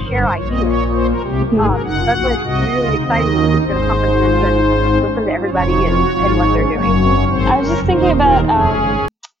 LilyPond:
<<
  \new Staff \with { instrumentName = "Pipe organ" } { \time 3/4 \key des \major \tempo 4 = 99 << { bes'16 c''16 des''16 ees''16 des''8 c''16 bes'16 g'8 aes'16 bes'16 | ges''4 ees''4 ees''4 | c''2~ c''8 r8 | des''2 des''4 |
c''8 bes'8 c''8 bes'8 aes'4 | } \\ { r2. | ees'16 f'16 ges'16 aes'16 ges'8 f'16 ees'16 c'8 des'16 ees'16 | c'16 des'16 ees'16 ges'16 f'8 ees'16 des'16 c'16 des'16 ees'16 f'16 | des'16 ees'16 f'16 ges'16 f'8 ees'16 des'16 bes8 c'16 des'16 |
c'8 des'8 ees'8 f'16 ees'16 des'4 | } >> }
  \new Staff \with { instrumentName = "Pipe organ" } { \clef bass \time 3/4 \key des \major <g,, g,>8 <bes,, bes,>4. <c, c>8 <aes,, aes,>8 | <ges,, ges,>8 <bes,, bes,>8 <c, c>8 <des, des>8 <ees, ees>4 | <aes,, aes,>2~ <aes,, aes,>8 r8 | <f,, f,>4 <aes,, aes,>4 <ges,, ges,>4 |
<aes,, aes,>8 <ges,, ges,>16 <f,, f,>16 <ees,, ees,>4 <f,, f,>16 <ges,, ges,>16 <aes,, aes,>16 <f,, f,>16 | }
>>